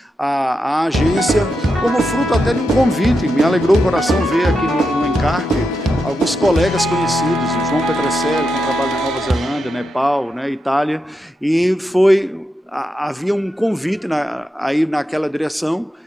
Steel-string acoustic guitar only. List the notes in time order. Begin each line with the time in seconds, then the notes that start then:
0.93 E2 B2 E3 G#3 B3 E4
1.14 E3 G#3 B3 E4
1.28 E2 B2 E3 G#3 B3 E4
1.50 E3 G#3 B3 E4
1.62 E3 G#3 B3 E4
1.85 E3 G#3 B3 E4
1.99 E2 B2 E3 G#3 B3 E4
2.20 E3 G#3 B3 E4
2.33 E2 B2 E3 G#3 B3 E4
2.54 E3 G#3 B3 E4
2.68 E2 B2 E3 G#3 B3 E4
2.90 E3 G#3 B3 E4
3.03 E3 G#3 B3 E4
3.25 E3 G#3 B3 E4
3.38 E2 B2 E3 G#3 B3 E4
3.61 E3 G#3 B3 E4
3.74 B2 D#3 A3 B3 F#4
3.95 A3 B3 F#4
4.09 B2 D#3 A3 B3 F#4
4.30 A3 B3 F#4
4.44 D#3 A3 B3 F#4
4.65 A3 B3 F#4
4.79 B2 D#3 A3 B3 F#4
5.00 A3 B3 F#4
5.13 E2 B2 E3 G#3 B3 E4
5.35 E3 G#3 B3 E4
5.50 E2 B2 E3 G#3 B3 E4
5.71 G#3 B3 E4
5.75 E3
5.84 E3 G#3 B3 E4
6.06 E3 G#3 B3 E4
6.20 E2 B2 E3 G#3 B3 E4
6.42 E3 G#3 B3 E4
6.53 E2 B2 E3
6.57 G#3 B3 E4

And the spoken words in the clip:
à, à agência como fruto até de um convite, me alegrou o coração ver aqui no, no encarte alguns colegas conhecidos, o João Petrecelli, com trabalho na Nova Zelândia, Nepal, né, Itália, e foi havia um convite na, aí naquela direção,